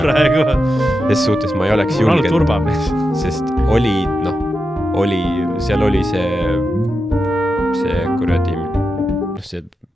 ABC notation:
X:1
M:5/4
L:1/16
Q:1/4=128
K:Fdor
V:1 name="Flugelhorn"
e4 c2 c2 d4 c2 B2 c2 B2- | B2 A2 A2 G12 F2- | F8 A2 A2 c6 z2 | B8 G2 F2 G4 z4 |]
V:2 name="Grand piano"
E4 C2 B,2 C2 E4 E2 F2 E2 | D4 C2 B,2 C2 B,4 E2 E2 G2 | E4 C2 B,2 C2 E4 E2 F2 E2 | D4 C2 B,2 C2 B,4 D2 D2 G2 |]
V:3 name="Upright bass" clef=bass
C,,2 z2 C,3 G,,3 F,,4 G,,3 F,,2 z | E,,4 E,3 E,,2 z C,,2 z2 E,,3 E,3 | F,,2 z2 F,3 C,,3 B,,4 C,,3 B,,2 z | G,,4 G,3 G,,2 z F,,2 z2 G,,3 G,3 |]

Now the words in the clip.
praegu. ses suhtes ma ei oleks julgenud, sest oli noh, oli, seal oli see, see kuradi noh, see